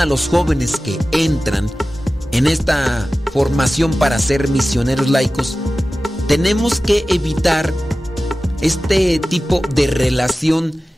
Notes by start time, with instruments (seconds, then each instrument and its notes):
Already playing: log drum bass C2, ambient pad D#3 D4 F4 C5
0.09 shaker
0.21 open hi-hat, shaker
0.34 log drum bass C2, shaker
0.47 kick, shaker
0.60 shaker
0.73 cross-stick, open hi-hat, shaker
0.87 shaker
1.00 kick, shaker
1.14 cross-stick, shaker
1.27 log drum bass A#1, open hi-hat, shaker
1.41 shaker
1.54 kick, shaker
1.67 shaker
1.80 log drum bass A1, cross-stick, open hi-hat, shaker
1.94 shaker
2.07 log drum bass C2, ambient pad G#3 C4 G4 A#4, kick, shaker
2.21 shaker
2.34 open hi-hat, shaker
2.47 log drum bass C2, cross-stick, shaker
2.60 kick, shaker
2.73 shaker
2.86 log drum bass A#1, cross-stick, open hi-hat, shaker
3.00 shaker
3.13 kick, shaker
3.27 cross-stick, shaker
3.39 log drum bass C2, open hi-hat, shaker
3.53 shaker
3.66 log drum bass A#1, kick, shaker
3.80 shaker
3.92 log drum bass A#1, open hi-hat, shaker
4.06 cross-stick, shaker
4.19 log drum bass C2, kick, shaker
4.33 shaker
4.46 open hi-hat, shaker
4.59 log drum bass C2, cross-stick, shaker
4.72 kick, shaker
4.85 shaker
4.98 cross-stick, open hi-hat, shaker
5.12 shaker
5.25 log drum bass A#1, kick, shaker
5.39 log drum bass G#1, cross-stick, shaker
5.52 open hi-hat, shaker
5.65 log drum bass A#1, shaker
5.78 log drum bass C2, kick, shaker
5.92 log drum bass C2, shaker
6.05 cross-stick, open hi-hat, shaker
6.18 log drum bass A#1, shaker
6.31 log drum bass C2, ambient pad D#3 D4 F4, low conga, shaker
6.46 shaker
6.58 open hi-hat, low bongo, low conga, shaker
6.71 log drum bass C2, cross-stick, high bongo, low bongo, shaker
6.84 kick, high bongo, shaker
6.98 shaker
7.11 log drum bass A#1, cross-stick, open hi-hat, shaker
7.25 shaker
7.37 kick, low conga, shaker
7.51 cross-stick, shaker
7.64 log drum bass C2, open hi-hat, low bongo, shaker
7.78 shaker
7.91 log drum bass A#1, kick, high bongo, shaker
8.05 shaker
8.17 log drum bass A#1, open hi-hat, high bongo, shaker
8.31 cross-stick, low bongo, shaker
8.44 log drum bass C2, ambient pad G4, kick, low conga, shaker
8.58 shaker
8.70 open hi-hat, low bongo, low conga, shaker
8.84 log drum bass C2, high bongo, low bongo, shaker
8.97 kick, high bongo, shaker
9.10 shaker
9.23 cross-stick, open hi-hat, shaker
9.37 shaker
9.50 kick, low conga, shaker
9.64 cross-stick, shaker
9.76 log drum bass A#1, open hi-hat, low bongo, shaker
9.90 shaker
10.03 kick, high bongo, shaker
10.17 shaker